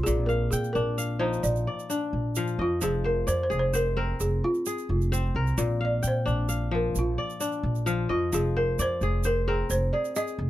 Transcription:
Already playing: C4 G#4 C5
0.03 A#1 A#2 G#4, shaker
0.26 A#4 F5, shaker
0.51 A#2 G#4 G5, shaker
0.64 shaker
0.73 A#1 D4 A#4, shaker
0.98 F5, shaker
1.19 F3 D#4 C5
1.33 shaker
1.43 A#1 D5, shaker
1.56 shaker
1.67 D5
1.79 shaker
1.90 D4, shaker
2.13 A#1
2.35 F3 F5, shaker
2.47 shaker
2.59 F2 F4 D#5
2.81 F1 F3 G#4, shaker
3.04 A#4 C5
3.27 F2 C5 D5, shaker
3.43 C5
3.50 F1 G#4, shaker
3.59 C5
3.73 A#4 C5, shaker
3.97 C4 A#4
4.20 F1 G#4, shaker
4.44 F4
4.54 shaker
4.66 G#4, shaker
4.78 shaker
4.89 F1 F4
5.01 shaker
5.12 C4 C5, shaker
5.35 C2 A#4
5.47 shaker
5.58 A#1 A#2, shaker
5.81 F5
5.85 D5
6.03 A#2 G5, shaker
6.08 C5
6.26 A#1 D4, shaker
6.49 F5, shaker
6.71 F3 A#4
6.95 A#1 F4, shaker
7.18 D5
7.30 shaker
7.40 D4, shaker
7.52 shaker
7.63 A#1
7.75 shaker
7.86 F3 F5, shaker
8.09 F2 F4 D#5
8.32 F1 F3 G#4, shaker
8.57 A#4 C5
8.79 F2 C5 D5, shaker
9.01 F1 G#4, shaker
9.24 A#4 C5, shaker
9.48 C4 G#4 A#4
9.70 F1 C5, shaker
9.93 G#4 D5
10.05 shaker
10.16 G#4 D#5, shaker
10.27 shaker
10.39 F1

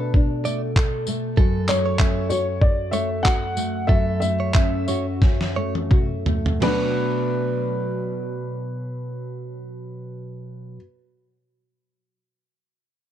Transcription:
Already playing: B2 A3 D4 A4 B4
0.14 D4, kick
0.45 A3 D5, tambourine
0.76 A4, kick, clap
1.07 A3, tambourine
1.37 F#2 F#4 A4, kick
1.68 A3 C#5, clap, tambourine
1.86 C#5
1.99 C#4 E5, kick, clap
2.29 F#4 C#5, tambourine
2.61 D5, kick
2.91 A3 C#5 E5, tambourine
3.23 F#4 F#5, kick, clap
3.56 A3, tambourine
3.87 F#2 F#4 A4 E5, kick
4.20 A3 E5, tambourine
4.40 C#5
4.54 C#4 E5, kick, clap
4.88 F#4 C#5, tambourine
5.22 C#4, kick, snare
5.41 snare
5.56 A3 C#5
5.75 high tom
5.91 F#4, kick, mid tom
6.26 A3, floor tom
6.46 floor tom
6.60 B2 F#3 A3 B4 D5, snare, crash
6.64 D4 F#4

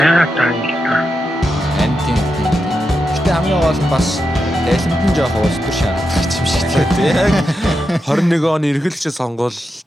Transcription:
Already playing: E3 B3 E4 G4
0.00 C#5
0.13 E3 B3 E4 G4
0.32 E3 B3 E4 G4 B4
0.49 E3 B3 E4 G4
0.53 D5
0.67 E3 B3 E4 G4
0.76 E5
0.86 E3 B3 E4 G4
0.92 E5
1.06 E3 B3 E4 G4
1.24 E3 B3 E4 G4
1.42 D2 D3 F#3 A3 D4 F#4, kick, crash
1.60 D2 D3 F#3 A3 D4 F#4, closed hi-hat
1.71 closed hi-hat
1.79 D2 D3 F#3 A3 D4 F#4 A5, kick, snare, closed hi-hat
1.97 D2 D3 F#3 A3 D4 F#4 A5, closed hi-hat
2.15 D2 D3 F#3 A3 D4 F#4 E5, kick, closed hi-hat
2.25 closed hi-hat
2.34 D2 D3 F#3 A3 D4 F#4, closed hi-hat
2.44 F#5, closed hi-hat
2.52 G2 D3 F#3 A3 D4 F#4, kick, snare, closed hi-hat
2.70 A2 D3 F#3 A3 D4 F#4 F#5, closed hi-hat
2.80 closed hi-hat
2.89 D2 D3 F#3 A3 D4 F#4, kick, closed hi-hat
3.07 D2 D3 F#3 A3 D4 F#4, closed hi-hat
3.16 E5, closed hi-hat
3.25 D2 D3 F#3 A3 D4 F#4, kick, snare, closed hi-hat
3.34 closed hi-hat
3.43 D2 D3 F#3 A3 D4 F#4 D5, closed hi-hat
3.62 D2 D3 F#3 A3 D4 F#4, kick, closed hi-hat
3.80 D2 D3 F#3 A3 D4 F#4 F#5, closed hi-hat
3.89 closed hi-hat
3.98 F#2 D3 F#3 A3 D4 F#4 C#5, kick, snare, closed hi-hat
4.08 closed hi-hat
4.16 E1 E3 B3 E4 G4, closed hi-hat
4.34 E1 E3 B3 E4 G4 E5, kick, crash
4.52 E1 E3 B3 E4 G4 F#5, closed hi-hat
4.63 closed hi-hat
4.71 E1 E3 B3 E4 G4, kick, snare, closed hi-hat
4.89 E1 E3 B3 E4 G4 E5, closed hi-hat
4.99 snare
5.07 E1 E3 B3 E4 G4, kick, closed hi-hat
5.16 E5, closed hi-hat
5.25 E1 E3 B3 E4 G4, closed hi-hat
5.35 closed hi-hat
5.44 A1 E3 B3 E4 G4 D5, kick, snare, closed hi-hat
5.62 B1 E3 B3 E4 G4, closed hi-hat
5.71 closed hi-hat
5.79 E1 E3 B3 E4 G4 E5, kick, closed hi-hat
5.97 E1 E3 B3 E4 G4, closed hi-hat
6.06 closed hi-hat
6.16 E1 E3 B3 E4 G4 E5, kick, snare, closed hi-hat
6.25 closed hi-hat
6.34 E1 E3 B3 E4 G4, closed hi-hat
6.44 snare
6.53 E1 E3 B3 E4 G4 D5, kick, closed hi-hat
6.71 E1 E3 B3 E4 G4 G5, closed hi-hat
6.81 closed hi-hat
6.90 A1 E3 B3 E4 G4, kick, snare, closed hi-hat
7.00 closed hi-hat
7.08 B1 E3 B3 E4 G4, snare
7.27 D2 D3 F#3 A3 D4 D5, kick, snare
7.62 D2 D3 F#3 A3 D4 D5, kick, crash

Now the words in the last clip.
да. Харин тийм тийм тийм. Гэхдээ хамгийн гол нь бас далимд нь жоохон улс төр шаагаад байгаа юм шиг тий. Яг 21 оны эргэлж сонгуул